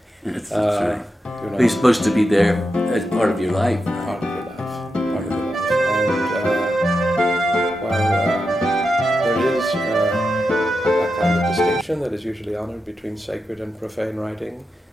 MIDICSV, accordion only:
0, 0, Header, 1, 2, 480
1, 0, Start_track
1, 0, Key_signature, 0, "major"
1, 0, Tempo, 379027
1, 1575, Time_signature, 3, 2, 24, 8
1, 3483, Tempo, 367422
1, 15317, End_track
2, 0, Start_track
2, 0, Title_t, "Accordion"
2, 0, Program_c, 0, 21
2, 7116, Note_on_c, 0, 74, 71
2, 7320, Note_off_c, 0, 74, 0
2, 7334, Note_on_c, 0, 72, 98
2, 7834, Note_on_c, 0, 71, 78
2, 7835, Note_off_c, 0, 72, 0
2, 8279, Note_off_c, 0, 71, 0
2, 8308, Note_on_c, 0, 72, 66
2, 8805, Note_off_c, 0, 72, 0
2, 8815, Note_on_c, 0, 74, 89
2, 9035, Note_on_c, 0, 72, 65
2, 9072, Note_off_c, 0, 74, 0
2, 9241, Note_off_c, 0, 72, 0
2, 9258, Note_on_c, 0, 77, 91
2, 9937, Note_off_c, 0, 77, 0
2, 10228, Note_on_c, 0, 79, 97
2, 10486, Note_off_c, 0, 79, 0
2, 10487, Note_on_c, 0, 77, 81
2, 10679, Note_off_c, 0, 77, 0
2, 10684, Note_on_c, 0, 76, 82
2, 10802, Note_off_c, 0, 76, 0
2, 10955, Note_on_c, 0, 74, 65
2, 11169, Note_on_c, 0, 79, 83
2, 11174, Note_off_c, 0, 74, 0
2, 11434, Note_off_c, 0, 79, 0
2, 11436, Note_on_c, 0, 77, 75
2, 11651, Note_off_c, 0, 77, 0
2, 11659, Note_on_c, 0, 76, 99
2, 11915, Note_off_c, 0, 76, 0
2, 11915, Note_on_c, 0, 74, 80
2, 12129, Note_off_c, 0, 74, 0
2, 12134, Note_on_c, 0, 72, 75
2, 12397, Note_off_c, 0, 72, 0
2, 12400, Note_on_c, 0, 74, 74
2, 12598, Note_off_c, 0, 74, 0
2, 12616, Note_on_c, 0, 76, 75
2, 12860, Note_off_c, 0, 76, 0
2, 12867, Note_on_c, 0, 74, 77
2, 13095, Note_on_c, 0, 72, 77
2, 13097, Note_off_c, 0, 74, 0
2, 13592, Note_off_c, 0, 72, 0
2, 13602, Note_on_c, 0, 71, 72
2, 14074, Note_on_c, 0, 72, 74
2, 14084, Note_off_c, 0, 71, 0
2, 14539, Note_on_c, 0, 77, 83
2, 14556, Note_off_c, 0, 72, 0
2, 14802, Note_off_c, 0, 77, 0
2, 14820, Note_on_c, 0, 79, 68
2, 15012, Note_off_c, 0, 79, 0
2, 15032, Note_on_c, 0, 79, 94
2, 15317, Note_off_c, 0, 79, 0
2, 15317, End_track
0, 0, End_of_file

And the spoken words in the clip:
That's Uh, right. You know, He's supposed to be there as part of your life, right? part of your life, part of your life. And uh, while um, there is uh, a kind of distinction that is usually honored between sacred and profane writing,